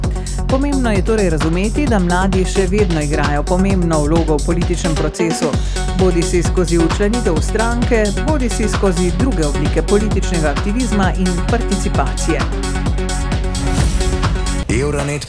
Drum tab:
CC |----------------|----------------|----------------|x---------------|
HH |xxoxxxoxxxoxxxox|xxoxxxoxxxoxxxox|xxoxxxoxxxox----|xxoxxxoxxxoxxxox|
TB |x-x-x-x-x-x-x-x-|x-x-x-x-xx-xx-x-|x-x-x-x-x-xx----|xxxxxxxxxxxxxxxx|
CP |------------x---|------------x---|----------------|------------x---|
SD |----o----o--oo-o|-o--o-o-oo--o---|----o---oooo--oo|-o--o------oo---|
BD |o---o---o---o---|o---o---o---o---|o---o---o-------|o---o---o---o---|

CC |----------------|----------------|----------------|----------------|
HH |xxoxxxoxxxoxxxox|xxoxxxoxxxoxxxox|xxoxxxoxxxoxxxox|xxoxxxoxxxoxxxox|
TB |xxxxxxxxxxxxxxxx|xxxxxxxxxxxxxxxx|xxxxxxxxxxxxxxxx|xxxxxxxxxxxxxxxx|
CP |------------x---|------------x---|------------x---|------------x---|
SD |----o----o--oo-o|-o--o------oo---|----o----o--oo-o|-o--o------oo---|
BD |o---o---o---o---|o---o---o---o---|o---o---o---o---|o---o---o---o---|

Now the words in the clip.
Pomembno je torej razumeti, da mladi še vedno igrajo pomembno vlogo v političnem procesu, bodi si skozi učlanitev v stranke, bodi si skozi druge oblike političnega aktivizma in participacije. Euronet